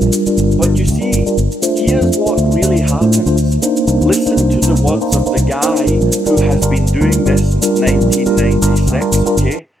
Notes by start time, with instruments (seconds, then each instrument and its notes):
Already playing: tine electric piano G3 D4 F4 A#4
0.01 fingered electric bass A#1, shaker
0.12 shaker
0.26 tine electric piano G3 D4 F4 A#4, muted fingered electric bass stroke, shaker
0.37 fingered electric bass G1, shaker
0.51 shaker
0.62 fingered electric bass G1, tine electric piano G3 D4 F4 A#4, shaker
0.76 shaker
0.87 fingered electric bass D2, shaker
1.01 tine electric piano G3 D4 F4 A#4, shaker
1.12 fingered electric bass G1, shaker
1.26 tine electric piano G3 D4 F4 A#4, shaker
1.37 fingered electric bass G1, shaker
1.52 shaker
1.62 tine electric piano A3 D4 F4 C5, shaker
1.77 shaker
1.87 fingered electric bass D2, tine electric piano A3 D4 F4 C5, shaker
2.01 fingered electric bass F2, shaker
2.13 shaker
2.26 tine electric piano A3 D4 F4 C5, muted fingered electric bass stroke, shaker
2.37 fingered electric bass D2, shaker
2.52 shaker
2.62 fingered electric bass D2, tine electric piano A3 D4 F4 C5, shaker
2.77 shaker
2.88 shaker
3.01 fingered electric bass A2, tine electric piano A3 D4 F4 C5, shaker
3.13 shaker
3.26 fingered electric bass D2, tine electric piano A3 D4 F4 C5, shaker
3.38 shaker
3.52 shaker
3.62 tine electric piano A#3 D4 D#4 C5, shaker
3.77 shaker
3.87 fingered electric bass C2, tine electric piano A#3 D4 D#4 C5, shaker
4.01 fingered electric bass D#2, shaker
4.13 shaker
4.26 tine electric piano A#3 D4 D#4 C5, muted fingered electric bass stroke, shaker
4.37 fingered electric bass C2, shaker
4.51 shaker
4.62 fingered electric bass C2, tine electric piano A#3 D4 D#4 C5, shaker
4.76 shaker
4.87 fingered electric bass A2, shaker
5.01 tine electric piano A#3 D4 D#4 C5, shaker
5.12 fingered electric bass C2, shaker
5.26 tine electric piano A#3 D4 D#4 C5, shaker
5.37 fingered electric bass C2, shaker
5.51 shaker
5.62 tine electric piano A#3 D4 D#4 C5, shaker
5.76 shaker
5.87 fingered electric bass G1, tine electric piano G3 D4 F4 A#4, shaker
6.01 fingered electric bass A#1, shaker
6.12 shaker
6.26 tine electric piano G3 D4 F4 A#4, muted fingered electric bass stroke, shaker
6.37 fingered electric bass G1, shaker
6.51 shaker
6.62 fingered electric bass G1, tine electric piano G3 D4 F4 A#4, shaker
6.76 shaker
6.87 shaker
7.01 fingered electric bass D2, tine electric piano G3 D4 F4 A#4, shaker
7.12 shaker
7.26 fingered electric bass G1, tine electric piano G3 D4 F4 A#4, shaker
7.37 shaker
7.51 shaker
7.62 tine electric piano G3 D4 F4 A#4, shaker
7.76 shaker
7.87 fingered electric bass G1, tine electric piano G3 D4 F4 A#4, shaker
8.01 fingered electric bass A#1, shaker
8.12 shaker
8.26 tine electric piano G3 D4 F4 A#4, muted fingered electric bass stroke, shaker
8.37 fingered electric bass G1, shaker
8.51 shaker
8.62 fingered electric bass G1, tine electric piano G3 D4 F4 A#4, shaker
8.76 shaker
8.87 fingered electric bass D2, shaker
9.00 tine electric piano G3 D4 F4 A#4, shaker
9.12 fingered electric bass G1, shaker
9.26 tine electric piano G3 D4 F4 A#4, shaker
9.37 fingered electric bass G1, shaker
9.51 shaker